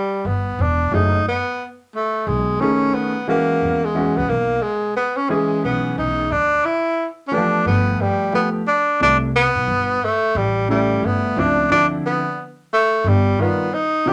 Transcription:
Already playing: tenor saxophone G3
0.25 upright bass G1, tenor saxophone B3
0.59 upright bass E1, tenor saxophone D4
0.91 upright bass F#1, grand piano F#3 A3 E4 G#4, tenor saxophone D#4
1.28 tenor saxophone B3
1.95 tenor saxophone A3
2.27 upright bass B1, tenor saxophone G#3
2.61 grand piano D#3 A3 C#4 G#4, tenor saxophone C#4
2.94 tenor saxophone B3
3.28 grand piano E3 G#3 C#4 F#4, tenor saxophone A#3
3.62 upright bass E2
3.85 tenor saxophone G#3
3.94 grand piano E3 G#3 C#4 F#4
4.17 upright bass C#2, tenor saxophone B3
4.29 upright bass B1, tenor saxophone A#3
4.62 tenor saxophone G#3
4.96 tenor saxophone B3
5.17 tenor saxophone C#4
5.29 grand piano E3 G#3 C#4 G#4, tenor saxophone G#3
5.64 upright bass B1, tenor saxophone B3
5.98 upright bass B1, tenor saxophone D#4
6.31 upright bass D2, tenor saxophone D4
6.65 tenor saxophone E4
7.28 grand piano E3 A3, tenor saxophone C#4
7.32 grand piano B3 G4, tenor saxophone D4
7.37 grand piano F3
7.66 upright bass G1, tenor saxophone B3
8.01 tenor saxophone G3
8.33 grand piano F3 A3 B3 G4, tenor saxophone B3
8.68 tenor saxophone D4
9.00 upright bass C2, grand piano C3 G3 A3 E4, tenor saxophone D4
9.36 tenor saxophone B3
9.55 upright bass B1
9.68 upright bass G1
10.05 tenor saxophone A3
10.35 upright bass A1, tenor saxophone G3
10.69 grand piano C#3 G3 A3 E4, tenor saxophone G3
11.03 upright bass G1, tenor saxophone B3
11.36 upright bass C#2, grand piano F3 C4 D4 E4, tenor saxophone D4
11.70 upright bass D2, grand piano D3 F3 C4 E4, tenor saxophone D4
12.06 tenor saxophone B3
12.74 tenor saxophone A3
13.04 upright bass G1, tenor saxophone G3
13.39 grand piano D#3 G3 B3 F4, tenor saxophone B3
13.74 tenor saxophone D#4
14.06 grand piano C3 E3 B3 D4, tenor saxophone G4

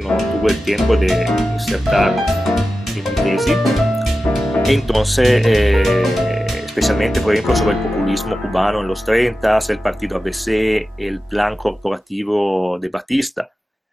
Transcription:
Already playing: upright bass C#2
0.08 upright piano G3 A3 C4 E4
0.19 upright bass F2, kick, ride
0.29 upright bass E2
0.39 upright bass C2
0.49 upright bass E2, kick, hi-hat pedal, ride
0.67 ride
0.78 upright bass C2, upright piano G3 A3 C4 E4, kick, ride
1.08 upright bass A#1, upright piano E5, kick, hi-hat pedal, ride
1.26 upright piano G3 A3 C4 D#4 F5, ride
1.38 upright bass A1, kick, ride
1.67 upright bass C2, kick, hi-hat pedal, ride
1.85 upright piano E5, kick, crash
1.97 upright bass D2, upright piano F#3 A#3 C4 F4
2.18 upright piano G5
2.27 upright bass F2, upright piano E5, kick, hi-hat pedal, ride
2.45 upright piano G2 A3 A#3 D4 F4, ride
2.57 upright bass G2, kick, ride
2.86 upright bass A2, kick, hi-hat pedal, ride
2.96 upright bass G2
3.06 upright bass F2, upright piano C5, ride
3.16 upright bass C3, upright piano G3 A#3 D4 E4, kick, ride
3.37 upright piano A#4
3.46 upright bass A#2, upright piano D5, kick, hi-hat pedal, ride
3.65 upright piano G3 A3 C4 D4 C5, snare
3.76 upright bass A2, upright piano E5, kick, ride
4.06 upright bass D2, kick, hi-hat pedal, ride
4.24 upright piano G3 A#3 D4 E4, muted upright bass stroke, kick
4.35 upright bass C2, kick, ride
4.54 upright piano G3 A#3 D4 E4
4.65 upright bass A1, kick, hi-hat pedal, ride
4.74 upright bass G1
4.84 upright bass E1
4.94 upright bass G1, kick, ride
5.24 upright bass A1, kick, hi-hat pedal, ride
5.43 upright piano C5, ride
5.54 upright bass C2, kick, ride
5.74 upright piano A#4
5.85 upright bass A#1, upright piano D5, kick, hi-hat pedal, ride
6.04 upright piano C5, snare, ride
6.16 upright bass A1, upright piano E5, kick, ride
6.48 upright bass D2, kick, hi-hat pedal, ride
6.68 ride
6.80 upright bass C2, upright piano G3 A#3 D4 E4, kick, ride
7.14 upright bass E2, kick, hi-hat pedal, ride
7.36 ride
7.44 upright piano F2 F3
7.49 upright bass F1, upright piano A3 F5, kick, crash
7.56 upright piano E3
7.71 cymbal swell
7.84 upright piano G4
7.93 upright piano C5
8.00 upright piano E5
8.10 upright piano G5
8.20 upright piano C6
8.31 upright piano E6
8.42 upright piano G6

